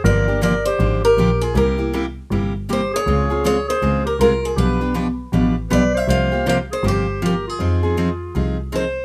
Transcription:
0.04 double bass G1, steel-string acoustic guitar D3 F3 A#3 D4 G4 D5, clarinet A#4
0.28 steel-string acoustic guitar A#3 D4 G4
0.41 steel-string acoustic guitar D3 F3 A#3 D4 G4 D5, clarinet A#4
0.65 clarinet G4, steel-string acoustic guitar C5
0.79 double bass G#1, steel-string acoustic guitar D3 F3 A#3 D4 G4
1.04 clarinet G4, steel-string acoustic guitar A#4
1.17 double bass A#1, steel-string acoustic guitar D3 F3 A#3 D4 G4
1.41 clarinet F4, steel-string acoustic guitar G#4
1.55 double bass C2, steel-string acoustic guitar C3 G3 A#3 E4 G4 A#4, clarinet G4
1.78 steel-string acoustic guitar A#3 E4 G4
1.93 steel-string acoustic guitar C3 G3 A#3 E4 G4
2.31 double bass G1, steel-string acoustic guitar C3 G3 A#3 E4 G4
2.69 steel-string acoustic guitar C3 G3 A#3 E4 G4 C5, clarinet G4
2.94 clarinet G#4, steel-string acoustic guitar C#5
3.06 double bass C#2, steel-string acoustic guitar C#3 G#3 C4 F4 G#4
3.30 steel-string acoustic guitar C4 F4 G#4
3.44 steel-string acoustic guitar C#3 G#3 C4 F4 G#4 C#5, clarinet G#4
3.68 clarinet G#4, steel-string acoustic guitar C5
3.82 double bass C#2, steel-string acoustic guitar C#3 G#3 C4 F4 G#4
4.05 clarinet G4, steel-string acoustic guitar A#4
4.19 double bass C2, steel-string acoustic guitar C#3 G#3 C4 F4 G#4 A#4, clarinet F4
4.42 clarinet F4, steel-string acoustic guitar G#4
4.56 double bass B1, steel-string acoustic guitar B2 F3 B3 D4 G4 B4, clarinet G4
4.81 steel-string acoustic guitar B3 D4 G4 B4
4.94 steel-string acoustic guitar B2 F3 B3 D4 G4 B4
5.32 double bass A1, steel-string acoustic guitar B2 F3 B3 D4 G4 B4
5.70 double bass B1, steel-string acoustic guitar B2 F3 B3 D4 G4 B4 D5, clarinet B4
5.94 clarinet C5, steel-string acoustic guitar E5
6.08 double bass C2, steel-string acoustic guitar C3 F3 A#3 F4 G4 F5, clarinet C5
6.32 steel-string acoustic guitar A#3 F4 G4
6.46 steel-string acoustic guitar C3 F3 A#3 F4 G4 F5, clarinet C5
6.71 clarinet G#4, steel-string acoustic guitar C5
6.83 double bass G1, steel-string acoustic guitar C3 F3 A#3 F4 G4, clarinet G4
6.88 steel-string acoustic guitar C5
7.22 steel-string acoustic guitar C3 F3 A#3 F4 G4 A#4, clarinet G4
7.47 clarinet F4, steel-string acoustic guitar G#4
7.59 double bass F2, steel-string acoustic guitar F3 C4 D#4 G#4
7.83 steel-string acoustic guitar C4 D#4 G#4
7.97 steel-string acoustic guitar F3 C4 D#4 G#4
8.35 double bass C2, steel-string acoustic guitar F3 C4 D#4 G#4
8.72 steel-string acoustic guitar F3 C4 D#4 G#4 C5

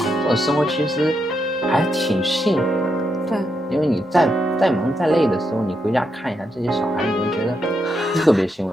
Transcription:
0.04 grand piano F#3 C4 D#4 G#4, lead electric guitar F#4
0.68 lead electric guitar C5
0.99 lead electric guitar A#4
1.31 lead electric guitar C5
1.62 grand piano F#3 C4 D#4 G#4
2.56 grand piano F#3 C4 D#4 A#4
4.15 grand piano F#3 C4 D#4 F#4
5.09 grand piano F#3 C4 D#4 G#4
6.67 grand piano F#3 C4 D#4 G#4
7.00 lead electric guitar G#4
7.32 lead electric guitar A#4
7.62 grand piano F3 C#4 D#4 C5, lead electric guitar A#4
7.95 lead electric guitar G#4

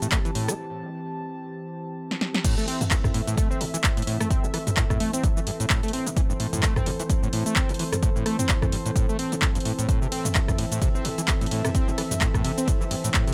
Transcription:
Already playing: analog synth pad E3 C4 G4 A5
0.02 acid bass A2, closed hi-hat, shaker
0.12 acid bass A3, kick, clap, closed hi-hat, shaker
0.25 acid bass E3, closed hi-hat, shaker
0.35 acid bass A2, open hi-hat
0.48 acid bass A3, cross-stick, closed hi-hat, shaker
2.11 snare
2.21 snare
2.35 snare
2.44 acid bass A2, analog synth pad E3 C4 A4 E5, kick, closed hi-hat, crash, shaker
2.58 acid bass A3, shaker
2.68 acid bass C4, open hi-hat
2.81 acid bass A2, closed hi-hat, mid tom, shaker
2.91 acid bass E3, kick, clap, closed hi-hat, shaker
3.04 acid bass G2, kick, cross-stick, mid tom, shaker
3.14 acid bass A2, open hi-hat
3.27 acid bass A2, closed hi-hat, shaker
3.37 acid bass A3, kick, closed hi-hat, shaker
3.51 acid bass C4, shaker
3.61 acid bass A2, open hi-hat
3.74 acid bass E3, closed hi-hat, shaker
3.84 acid bass G2, kick, clap, closed hi-hat, shaker
3.97 acid bass A2, closed hi-hat, shaker
4.02 closed hi-hat
4.07 acid bass A2, open hi-hat
4.20 acid bass A3, cross-stick, closed hi-hat, mid tom, shaker
4.30 acid bass C4, kick, closed hi-hat, shaker
4.44 acid bass A2, shaker
4.54 acid bass E3, cross-stick, open hi-hat
4.67 acid bass G2, closed hi-hat, mid tom, shaker
4.77 acid bass A2, kick, clap, closed hi-hat, shaker
4.90 acid bass A2, kick, cross-stick, mid tom, shaker
5.00 acid bass A3, open hi-hat
5.13 acid bass C4, closed hi-hat, shaker
5.24 acid bass A2, kick, closed hi-hat, shaker
5.37 acid bass E3, shaker
5.47 acid bass G2, open hi-hat
5.60 acid bass A2, closed hi-hat, shaker
5.70 acid bass A2, kick, clap, closed hi-hat, shaker
5.83 acid bass A3, closed hi-hat, shaker
5.88 closed hi-hat
5.93 acid bass C4, open hi-hat
6.07 acid bass A2, closed hi-hat, shaker
6.17 acid bass E3, analog synth pad C5, kick, closed hi-hat, shaker
6.30 acid bass G2, shaker
6.40 acid bass A2, open hi-hat
6.53 acid bass A2, closed hi-hat, mid tom, shaker
6.63 acid bass A3, kick, clap, closed hi-hat, shaker
6.76 acid bass C4, kick, cross-stick, mid tom, shaker
6.86 acid bass A2, open hi-hat
7.00 acid bass E3, closed hi-hat, shaker
7.10 acid bass G2, kick, closed hi-hat, shaker
7.23 acid bass A2, shaker
7.33 acid bass A2, open hi-hat
7.46 acid bass A3, closed hi-hat, shaker
7.56 acid bass C4, kick, clap, closed hi-hat, shaker
7.69 acid bass A2, closed hi-hat, shaker
7.74 closed hi-hat
7.79 acid bass E3, open hi-hat
7.93 acid bass G2, cross-stick, closed hi-hat, mid tom, shaker
8.03 acid bass A2, kick, closed hi-hat, shaker
8.16 acid bass A2, shaker
8.26 acid bass A3, cross-stick, open hi-hat
8.39 acid bass C4, closed hi-hat, mid tom, shaker
8.49 acid bass A2, kick, clap, closed hi-hat, shaker
8.62 acid bass E3, kick, cross-stick, mid tom, shaker
8.72 acid bass G2, open hi-hat
8.86 acid bass A2, closed hi-hat, shaker
8.96 acid bass A2, kick, closed hi-hat, shaker
9.09 acid bass A3, shaker
9.19 acid bass C4, open hi-hat
9.32 acid bass A2, closed hi-hat, shaker
9.42 acid bass E3, kick, clap, closed hi-hat, shaker
9.55 acid bass G2, closed hi-hat, shaker
9.60 closed hi-hat
9.65 acid bass A2, open hi-hat
9.79 acid bass A2, closed hi-hat, shaker
9.89 acid bass A2, analog synth pad E5, kick, closed hi-hat, shaker
10.02 acid bass C3, shaker
10.12 acid bass C4, open hi-hat, ride
10.25 acid bass A2, closed hi-hat, mid tom, shaker
10.35 acid bass E3, kick, clap, closed hi-hat, shaker
10.48 acid bass G2, kick, cross-stick, mid tom, shaker
10.58 acid bass A2, open hi-hat, ride
10.72 acid bass A2, closed hi-hat, shaker
10.82 acid bass C3, kick, closed hi-hat, shaker
10.95 acid bass C4, shaker
11.05 acid bass A2, open hi-hat, ride
11.18 acid bass E3, closed hi-hat, shaker
11.28 acid bass G2, kick, clap, closed hi-hat, shaker
11.41 acid bass A2, closed hi-hat, shaker
11.46 closed hi-hat
11.51 acid bass A2, open hi-hat, ride
11.65 acid bass C3, cross-stick, closed hi-hat, mid tom, shaker
11.75 acid bass C4, kick, closed hi-hat, shaker
11.88 acid bass A2, shaker
11.98 acid bass E3, cross-stick, open hi-hat, ride
12.11 acid bass G2, closed hi-hat, mid tom, shaker
12.21 acid bass A2, kick, clap, closed hi-hat, shaker
12.34 acid bass A2, kick, cross-stick, mid tom, shaker
12.44 acid bass C3, open hi-hat, ride
12.58 acid bass C4, closed hi-hat, shaker
12.68 acid bass A2, kick, closed hi-hat, shaker
12.81 acid bass E3, shaker
12.91 acid bass G2, open hi-hat, ride
13.04 acid bass A2, closed hi-hat, shaker
13.14 acid bass A2, kick, clap, closed hi-hat, shaker
13.27 acid bass C3, closed hi-hat, shaker

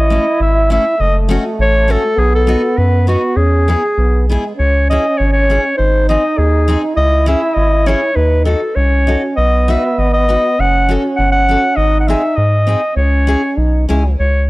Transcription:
Already playing: analog synth bass A1, euphonium E4, clarinet D#5
0.10 steel-string acoustic guitar A3 C#4 E4
0.40 analog synth bass G#1, clarinet E5
0.70 steel-string acoustic guitar A3 C#4 E4, clarinet E5
0.98 analog synth bass F#1, euphonium A3, clarinet D#5
1.29 steel-string acoustic guitar A3 C#4 F#4
1.59 analog synth bass A1, clarinet C#5
1.88 steel-string acoustic guitar A3 C#4 F#4, clarinet A4
2.16 analog synth bass B1, euphonium B3, clarinet G#4
2.35 clarinet A4
2.47 steel-string acoustic guitar B3 D#4 F#4
2.77 analog synth bass F#2, clarinet B4
3.07 steel-string acoustic guitar B3 D#4 F#4, clarinet F#4
3.36 analog synth bass E2, euphonium C#4, clarinet G#4
3.68 steel-string acoustic guitar B3 E4 G#4
3.97 analog synth bass B1, euphonium B3
4.29 euphonium G#3, steel-string acoustic guitar B3 E4 G#4
4.56 analog synth bass C#2, euphonium C#4, clarinet C#5
4.90 steel-string acoustic guitar C#4 E4 G#4, clarinet D#5
5.18 analog synth bass G#1, clarinet C#5
5.32 clarinet C#5
5.50 steel-string acoustic guitar C#4 E4 G#4
5.77 analog synth bass G#1, euphonium D#4, clarinet C5
6.09 steel-string acoustic guitar C4 D#4 G#4, clarinet D#5
6.38 analog synth bass D#2, clarinet G#4
6.68 steel-string acoustic guitar C4 D#4 G#4
6.95 analog synth bass C#2, euphonium E4, clarinet D#5
7.26 steel-string acoustic guitar C#4 E4 G#4, clarinet E5
7.54 analog synth bass G#1, clarinet D#5
7.86 steel-string acoustic guitar C#4 E4 G#4, clarinet C#5
8.14 analog synth bass D#2, euphonium D#4, clarinet B4
8.45 steel-string acoustic guitar D#4 F#4 A4, clarinet A4
8.75 analog synth bass C2, euphonium C#4, clarinet C#5
9.07 steel-string acoustic guitar D#4 F#4 A4
9.37 analog synth bass B1, euphonium B3, clarinet D#5
9.68 steel-string acoustic guitar D#4 F#4 B4, clarinet E5
9.98 analog synth bass G#1, clarinet D#5
10.13 clarinet D#5
10.29 steel-string acoustic guitar D#4 F#4 B4
10.59 analog synth bass F#1, euphonium C#4, clarinet F#5
10.89 steel-string acoustic guitar C#4 F#4 A4
11.16 analog synth bass G1, clarinet F#5
11.32 clarinet F#5
11.49 steel-string acoustic guitar C#4 F#4 A4
11.76 analog synth bass G#1, euphonium D#4, clarinet D#5
12.00 clarinet F#5
12.08 steel-string acoustic guitar C4 D#4 G#4, clarinet E5
12.36 analog synth bass G#2, clarinet D#5
12.67 steel-string acoustic guitar C4 D#4 G#4
12.95 analog synth bass C#2, euphonium C#4, clarinet C#5
13.27 steel-string acoustic guitar C#4 E4 G#4
13.57 analog synth bass B1, euphonium D#4
13.89 analog synth bass C#2, euphonium G#3, steel-string acoustic guitar C#4 E4 G#4
14.19 analog synth bass C#2, clarinet C#5

